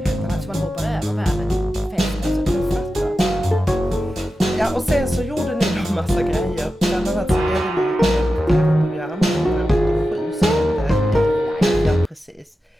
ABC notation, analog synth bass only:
X:1
M:5/8
L:1/16
Q:1/4=124
K:Ebdor
V:1 name="Analog synth bass" clef=bass
A,,, A,,,2 z A,,, z A,,,2 A,,2 | A,,, A,,,3 A,,, z A,,,4 | G,,, G,,,2 z G,,, z G,,,2 G,,2 | G,,, G,,,3 G,,, z G,,,4 |
F,,, F,,,2 z F,,, z F,,,2 F,,2 | F,,, F,,,3 F,,, z F,,,4 | E,, E,,2 z3 B,,,3 E,, | E, E,2 z4 E,, B,,,2 |
A,,, A,,,2 z3 E,,3 A,,, | A,, A,,2 z4 A,,, F,,2 |]